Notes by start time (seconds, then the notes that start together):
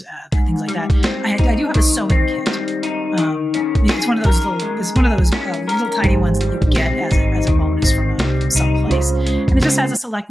0.32 G#2, kick, closed hi-hat
0.68 G3, closed hi-hat
0.90 kick, closed hi-hat
1.03 C4, snare, closed hi-hat
1.38 D#4, kick, closed hi-hat
1.74 D#3, kick, closed hi-hat
2.10 C4, kick, closed hi-hat
2.46 G3, snare, closed hi-hat
2.68 closed hi-hat
2.83 D#4, closed hi-hat
3.18 D#3, closed hi-hat
3.54 C#4, closed hi-hat
3.75 kick, closed hi-hat
3.88 G#4, snare, closed hi-hat
4.24 A#4, kick, closed hi-hat
4.60 G#3, closed hi-hat
4.96 G#4, kick, closed hi-hat
5.18 kick
5.32 C#4, snare, closed hi-hat
5.54 closed hi-hat
5.68 A#4, closed hi-hat
6.02 G#1 G#2 G#3 D#4 G4, kick, closed hi-hat
6.07 C5
6.41 G3, closed hi-hat
6.62 A#1, kick, closed hi-hat
6.75 C4, snare, closed hi-hat
7.11 G#1 D#4, kick, closed hi-hat
7.47 D#2 D#3, kick, closed hi-hat
7.82 G#1 C4, kick, closed hi-hat
8.18 C2 G3, snare, closed hi-hat
8.41 closed hi-hat
8.55 C2 D#4, closed hi-hat
8.87 C#2 C#3 G#3 C#4 F4, closed hi-hat
8.92 C5
9.26 G#3, closed hi-hat
9.48 F2, kick, closed hi-hat
9.61 C#3 C4, snare, closed hi-hat